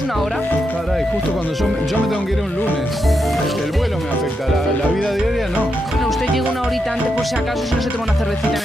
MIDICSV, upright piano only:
0, 0, Header, 1, 2, 480
1, 0, Start_track
1, 0, Key_signature, 0, "minor"
1, 0, Tempo, 360360
1, 1163, Time_signature, 4, 2, 24, 8
1, 11450, End_track
2, 0, Start_track
2, 0, Title_t, "Upright piano"
2, 0, Program_c, 0, 0
2, 193, Note_on_c, 0, 60, 65
2, 201, Note_on_c, 0, 64, 61
2, 204, Note_on_c, 0, 69, 75
2, 282, Note_off_c, 0, 60, 0
2, 286, Note_off_c, 0, 64, 0
2, 288, Note_off_c, 0, 69, 0
2, 439, Note_on_c, 0, 60, 62
2, 442, Note_on_c, 0, 64, 60
2, 445, Note_on_c, 0, 69, 70
2, 525, Note_off_c, 0, 60, 0
2, 527, Note_off_c, 0, 64, 0
2, 528, Note_off_c, 0, 69, 0
2, 674, Note_on_c, 0, 60, 72
2, 681, Note_on_c, 0, 64, 62
2, 686, Note_on_c, 0, 69, 75
2, 1014, Note_off_c, 0, 60, 0
2, 1018, Note_off_c, 0, 64, 0
2, 1020, Note_off_c, 0, 69, 0
2, 1636, Note_on_c, 0, 60, 67
2, 1639, Note_on_c, 0, 64, 64
2, 1646, Note_on_c, 0, 71, 72
2, 1808, Note_off_c, 0, 60, 0
2, 1809, Note_off_c, 0, 64, 0
2, 1812, Note_off_c, 0, 71, 0
2, 2120, Note_on_c, 0, 60, 68
2, 2124, Note_on_c, 0, 64, 61
2, 2130, Note_on_c, 0, 69, 71
2, 2205, Note_off_c, 0, 60, 0
2, 2207, Note_off_c, 0, 64, 0
2, 2210, Note_off_c, 0, 69, 0
2, 2353, Note_on_c, 0, 60, 65
2, 2359, Note_on_c, 0, 64, 59
2, 2362, Note_on_c, 0, 69, 68
2, 2441, Note_off_c, 0, 60, 0
2, 2445, Note_off_c, 0, 64, 0
2, 2446, Note_off_c, 0, 69, 0
2, 2600, Note_on_c, 0, 60, 89
2, 2604, Note_on_c, 0, 64, 75
2, 2612, Note_on_c, 0, 69, 92
2, 2937, Note_off_c, 0, 60, 0
2, 2939, Note_off_c, 0, 64, 0
2, 2943, Note_off_c, 0, 69, 0
2, 3548, Note_on_c, 0, 62, 70
2, 3559, Note_on_c, 0, 65, 62
2, 3563, Note_on_c, 0, 69, 74
2, 3723, Note_off_c, 0, 62, 0
2, 3728, Note_off_c, 0, 65, 0
2, 3730, Note_off_c, 0, 69, 0
2, 4036, Note_on_c, 0, 62, 64
2, 4040, Note_on_c, 0, 65, 62
2, 4047, Note_on_c, 0, 69, 74
2, 4123, Note_off_c, 0, 62, 0
2, 4125, Note_off_c, 0, 65, 0
2, 4128, Note_off_c, 0, 69, 0
2, 4276, Note_on_c, 0, 62, 62
2, 4280, Note_on_c, 0, 65, 58
2, 4284, Note_on_c, 0, 69, 75
2, 4362, Note_off_c, 0, 62, 0
2, 4365, Note_off_c, 0, 65, 0
2, 4367, Note_off_c, 0, 69, 0
2, 4521, Note_on_c, 0, 62, 73
2, 4525, Note_on_c, 0, 65, 66
2, 4528, Note_on_c, 0, 72, 79
2, 4857, Note_off_c, 0, 62, 0
2, 4859, Note_off_c, 0, 65, 0
2, 4860, Note_off_c, 0, 72, 0
2, 5481, Note_on_c, 0, 59, 68
2, 5489, Note_on_c, 0, 64, 62
2, 5492, Note_on_c, 0, 67, 80
2, 5649, Note_off_c, 0, 59, 0
2, 5653, Note_off_c, 0, 64, 0
2, 5654, Note_off_c, 0, 67, 0
2, 5962, Note_on_c, 0, 59, 78
2, 5968, Note_on_c, 0, 64, 72
2, 5973, Note_on_c, 0, 67, 85
2, 6045, Note_off_c, 0, 59, 0
2, 6048, Note_off_c, 0, 64, 0
2, 6051, Note_off_c, 0, 67, 0
2, 6192, Note_on_c, 0, 59, 77
2, 6197, Note_on_c, 0, 64, 68
2, 6203, Note_on_c, 0, 67, 83
2, 6280, Note_off_c, 0, 59, 0
2, 6283, Note_off_c, 0, 64, 0
2, 6285, Note_off_c, 0, 67, 0
2, 6436, Note_on_c, 0, 59, 83
2, 6443, Note_on_c, 0, 64, 76
2, 6450, Note_on_c, 0, 69, 91
2, 6774, Note_off_c, 0, 59, 0
2, 6777, Note_off_c, 0, 64, 0
2, 6781, Note_off_c, 0, 69, 0
2, 7395, Note_on_c, 0, 60, 72
2, 7399, Note_on_c, 0, 64, 65
2, 7406, Note_on_c, 0, 69, 77
2, 7565, Note_off_c, 0, 60, 0
2, 7568, Note_off_c, 0, 64, 0
2, 7571, Note_off_c, 0, 69, 0
2, 7873, Note_on_c, 0, 60, 64
2, 7877, Note_on_c, 0, 64, 60
2, 7880, Note_on_c, 0, 69, 70
2, 7960, Note_off_c, 0, 60, 0
2, 7962, Note_off_c, 0, 64, 0
2, 7964, Note_off_c, 0, 69, 0
2, 8115, Note_on_c, 0, 60, 66
2, 8118, Note_on_c, 0, 64, 59
2, 8125, Note_on_c, 0, 69, 73
2, 8202, Note_off_c, 0, 60, 0
2, 8203, Note_off_c, 0, 64, 0
2, 8207, Note_off_c, 0, 69, 0
2, 8348, Note_on_c, 0, 60, 71
2, 8354, Note_on_c, 0, 64, 64
2, 8362, Note_on_c, 0, 67, 78
2, 8690, Note_off_c, 0, 60, 0
2, 8693, Note_off_c, 0, 64, 0
2, 8697, Note_off_c, 0, 67, 0
2, 9315, Note_on_c, 0, 60, 69
2, 9320, Note_on_c, 0, 64, 65
2, 9327, Note_on_c, 0, 69, 75
2, 9485, Note_off_c, 0, 60, 0
2, 9488, Note_off_c, 0, 64, 0
2, 9491, Note_off_c, 0, 69, 0
2, 9795, Note_on_c, 0, 60, 66
2, 9802, Note_on_c, 0, 64, 58
2, 9805, Note_on_c, 0, 69, 70
2, 9881, Note_off_c, 0, 60, 0
2, 9885, Note_off_c, 0, 64, 0
2, 9886, Note_off_c, 0, 69, 0
2, 10042, Note_on_c, 0, 60, 65
2, 10049, Note_on_c, 0, 64, 57
2, 10053, Note_on_c, 0, 69, 71
2, 10125, Note_off_c, 0, 60, 0
2, 10129, Note_off_c, 0, 64, 0
2, 10131, Note_off_c, 0, 69, 0
2, 10274, Note_on_c, 0, 60, 69
2, 10277, Note_on_c, 0, 64, 61
2, 10288, Note_on_c, 0, 71, 80
2, 10613, Note_off_c, 0, 60, 0
2, 10615, Note_off_c, 0, 64, 0
2, 10620, Note_off_c, 0, 71, 0
2, 11240, Note_on_c, 0, 62, 70
2, 11245, Note_on_c, 0, 65, 67
2, 11253, Note_on_c, 0, 69, 74
2, 11408, Note_off_c, 0, 62, 0
2, 11410, Note_off_c, 0, 65, 0
2, 11415, Note_off_c, 0, 69, 0
2, 11450, End_track
0, 0, End_of_file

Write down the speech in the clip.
una hora. Caray, justo cuando yo, me- yo me tengo que ir un lunes. El vuelo me afecta, la, la vida diaria no. Bueno, usted llega una horita antes por si acaso si no se toma una cervecita en